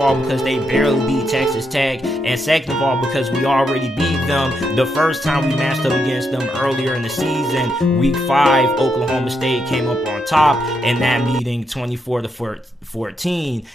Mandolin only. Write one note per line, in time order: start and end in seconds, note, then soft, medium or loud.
0.00 0.06 A4 soft
0.07 0.13 A4 soft
0.14 0.22 A4 soft
0.23 0.28 A4 soft
0.29 0.37 A4 soft
0.39 0.44 A4 soft
0.46 0.52 A4 soft
0.53 0.60 A4 soft
0.62 0.68 A4 soft
0.69 0.75 A4 soft
0.77 0.83 A4 soft
0.84 0.91 A4 soft
0.93 0.99 A4 soft
1.00 1.06 A4 soft
1.08 1.13 A4 soft
1.14 1.20 A4 soft
1.21 1.27 A4 soft
1.28 1.34 A4 soft
1.36 1.41 A4 soft
1.42 1.49 A4 soft
1.50 1.57 A4 soft
2.70 3.00 A#4 medium
3.03 3.34 C5 medium
3.35 3.65 C#5 medium
3.67 3.99 D#5 medium
4.00 4.05 C#5 medium
4.06 4.13 C#5 soft
4.14 4.21 C#5 medium
4.22 4.29 C#5 soft
4.30 4.36 C#5 medium
4.38 4.44 C#5 medium
4.45 4.50 C#5 medium
4.51 4.58 C#5 medium
4.62 4.92 C5 medium
4.95 5.24 C#5 medium
5.26 5.33 D#5 medium
5.34 5.41 D#5 soft
5.42 5.49 D#5 medium
5.50 5.56 D#5 medium
5.58 5.62 D#5 medium
5.63 5.69 D#5 soft
5.70 5.77 D#5 medium
5.79 5.85 D#5 medium
5.90 6.39 C#5 medium
6.40 6.55 C5 medium
6.55 6.61 C#5 medium
6.64 6.69 C#5 soft
6.71 6.77 C#5 medium
6.78 6.84 C#5 medium
6.87 6.92 C#5 medium
6.95 7.00 C#5 soft
7.03 7.08 C#5 soft
7.09 7.14 C#5 medium
7.21 7.24 A#4 medium
7.26 7.32 A#4 soft
7.35 7.40 A#4 soft
7.43 7.48 A#4 soft
7.49 7.55 A#4 medium
7.57 7.62 A#4 soft
7.63 7.68 A#4 soft
7.69 7.76 A#4 soft
8.14 8.45 C5 medium
8.46 8.77 A#4 medium
8.77 9.07 A4 medium
9.08 9.17 C5 medium
9.41 9.70 A#4 medium
9.73 10.05 A4 medium
10.06 10.36 C5 medium
10.37 10.44 A#4 medium
10.46 10.52 A#4 soft
10.53 10.59 A#4 soft
10.60 10.66 A#4 soft
10.68 10.74 A#4 medium
10.75 10.81 A#4 soft
10.82 10.87 A#4 soft
10.89 10.95 A#4 soft
10.96 11.02 A#4 soft
11.03 11.10 A#4 soft
11.11 11.17 A#4 soft
11.18 11.24 A#4 soft
11.25 11.33 A#4 soft
11.34 11.39 A#4 soft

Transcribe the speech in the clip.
all, because they barely beat Texas Tech, and second of all, because we already beat them the first time we matched up against them earlier in the season, Week Five. Oklahoma State came up on top in that meeting, 24 to 14.